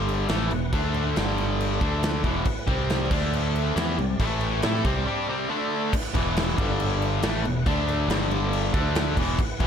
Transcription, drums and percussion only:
0.09 crash
0.29 snare, crash
0.51 crash
0.73 kick, crash
0.94 crash
1.16 snare, crash
1.28 snare
1.38 crash
1.60 crash
1.81 kick, crash
2.03 snare, crash
2.24 kick, crash
2.45 kick, crash
2.68 kick, crash
2.90 snare, crash
3.11 kick, crash
3.33 crash
3.56 crash
3.77 snare, crash
3.98 crash
4.20 kick, crash
4.41 crash
4.62 snare, crash
4.75 snare
4.85 kick, crash
5.93 kick, crash
6.15 kick, crash
6.37 snare, crash
6.48 snare
6.58 kick, crash
6.80 crash
7.02 crash
7.23 snare, crash
7.45 crash
7.66 kick, crash
7.88 crash
8.10 snare, crash
8.22 snare
8.31 crash
8.53 crash
8.74 kick, crash
8.95 snare, crash
9.17 kick, crash
9.39 kick, crash
9.60 kick, crash

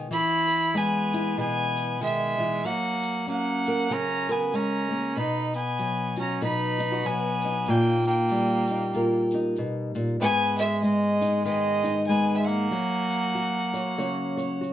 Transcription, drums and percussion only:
0.12 shaker
0.49 shaker
0.62 shaker
0.75 shaker
1.13 shaker
1.39 shaker
1.77 shaker
2.02 shaker
2.54 shaker
2.66 shaker
3.03 shaker
3.15 shaker
3.28 shaker
3.66 shaker
3.79 shaker
3.90 shaker
4.28 shaker
4.54 shaker
5.04 shaker
5.16 shaker
5.54 shaker
5.66 shaker
5.78 shaker
6.16 shaker
6.41 shaker
6.79 shaker
7.03 shaker
7.42 shaker
7.54 shaker
7.66 shaker
8.05 shaker
8.17 shaker
8.29 shaker
8.68 shaker
8.94 shaker
9.31 shaker
9.56 shaker
9.95 shaker
10.08 shaker
10.21 shaker
10.58 shaker
10.71 shaker
10.83 shaker
11.22 shaker
11.46 shaker
11.85 shaker
12.09 shaker
12.48 shaker
12.61 shaker
12.72 shaker
13.10 shaker
13.23 shaker
13.35 shaker
13.74 shaker
13.88 shaker
14.00 shaker
14.38 shaker
14.63 shaker

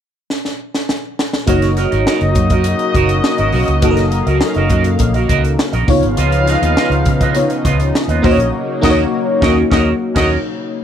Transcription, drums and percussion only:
0.30 snare
0.45 snare
0.74 snare
0.89 snare
1.19 snare
1.33 snare
1.47 kick, closed hi-hat
1.62 snare, closed hi-hat
1.77 snare, closed hi-hat
1.92 closed hi-hat
2.07 snare
2.21 closed hi-hat
2.35 kick, closed hi-hat
2.50 kick, closed hi-hat
2.64 closed hi-hat
2.79 closed hi-hat
2.95 kick, closed hi-hat
3.09 closed hi-hat
3.24 snare
3.38 closed hi-hat
3.52 open hi-hat
3.68 closed hi-hat
3.82 kick, closed hi-hat
3.97 snare, closed hi-hat
4.12 closed hi-hat
4.27 closed hi-hat
4.41 snare
4.54 closed hi-hat
4.69 kick, closed hi-hat
4.84 closed hi-hat
4.99 kick, closed hi-hat
5.14 closed hi-hat
5.29 kick, closed hi-hat
5.45 closed hi-hat
5.59 snare
5.73 closed hi-hat
5.88 kick, open hi-hat
6.03 closed hi-hat
6.17 closed hi-hat
6.32 closed hi-hat
6.47 snare, closed hi-hat
6.63 closed hi-hat
6.77 snare
6.92 closed hi-hat
7.06 kick, closed hi-hat
7.21 kick, closed hi-hat
7.35 closed hi-hat
7.50 closed hi-hat
7.65 kick, closed hi-hat
7.80 closed hi-hat
7.95 snare
8.09 closed hi-hat
8.24 kick, open hi-hat
8.40 closed hi-hat
8.83 kick, snare, crash
9.42 kick, snare
9.72 kick, snare
10.16 kick, snare, crash

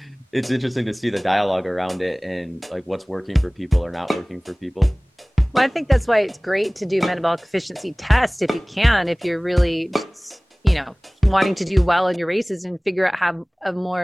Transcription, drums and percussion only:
0.43 closed hi-hat
1.16 closed hi-hat
1.89 closed hi-hat
2.62 closed hi-hat
3.35 kick, closed hi-hat
3.71 kick, closed hi-hat
3.94 closed hi-hat
4.08 cross-stick, closed hi-hat
4.45 closed hi-hat
4.82 kick, closed hi-hat
5.19 closed hi-hat
5.38 kick, closed hi-hat
5.56 cross-stick, closed hi-hat
5.92 kick, closed hi-hat
6.28 closed hi-hat
6.64 closed hi-hat
7.00 cross-stick, closed hi-hat
7.38 closed hi-hat
7.75 closed hi-hat
8.11 kick, closed hi-hat
8.48 cross-stick, closed hi-hat
8.84 kick, closed hi-hat
9.05 closed hi-hat
9.21 closed hi-hat
9.56 kick, closed hi-hat
9.93 cross-stick, closed hi-hat
10.30 closed hi-hat
10.51 closed hi-hat
10.67 kick, closed hi-hat
11.04 closed hi-hat
11.23 kick, closed hi-hat
11.41 cross-stick, closed hi-hat
11.77 kick, closed hi-hat

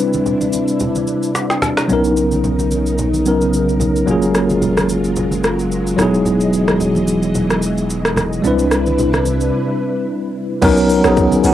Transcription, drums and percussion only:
0.13 high conga, shaker
0.26 low conga, shaker
0.41 high conga, shaker
0.53 high conga, shaker
0.68 shaker
0.80 low conga, shaker
0.95 high conga, shaker
1.07 shaker
1.23 shaker
1.35 snare, shaker
1.50 snare, shaker
1.62 snare, high conga, low conga, shaker
1.77 snare, shaker
1.89 low conga, shaker
2.04 shaker
2.17 shaker
2.31 high conga, shaker
2.44 low conga, shaker
2.59 high conga, shaker
2.71 high conga, shaker
2.86 shaker
2.98 low conga, shaker
3.13 high conga, shaker
3.26 shaker
3.41 shaker
3.53 shaker
3.69 shaker
3.80 high conga, low conga, shaker
3.96 shaker
4.07 low conga, shaker
4.22 shaker
4.35 cross-stick, shaker
4.50 high conga, shaker
4.62 low conga, shaker
4.77 cross-stick, high conga, shaker
4.89 high conga, shaker
5.04 shaker
5.16 low conga, shaker
5.31 high conga, shaker
5.44 cross-stick, shaker
5.59 shaker
5.71 shaker
5.87 shaker
5.98 cross-stick, high conga, low conga, shaker
6.14 shaker
6.25 low conga, shaker
6.41 shaker
6.53 shaker
6.68 cross-stick, high conga, shaker
6.80 low conga, shaker
6.95 high conga, shaker
7.08 high conga, shaker
7.23 shaker
7.35 low conga, shaker
7.50 cross-stick, high conga, shaker
7.62 shaker
7.78 shaker
7.90 shaker
8.05 cross-stick, shaker
8.16 cross-stick, high conga, low conga, shaker
8.33 shaker
8.44 low conga, shaker
8.59 shaker
8.71 cross-stick, shaker
8.86 high conga, shaker
8.98 low conga, shaker
9.13 cross-stick, high conga, shaker
9.26 high conga, shaker
9.41 shaker
10.62 kick, crash, low conga, shaker
10.77 shaker
10.89 open hi-hat, shaker
11.04 cross-stick, high conga, shaker
11.17 kick, shaker
11.31 high conga, shaker
11.44 open hi-hat, shaker

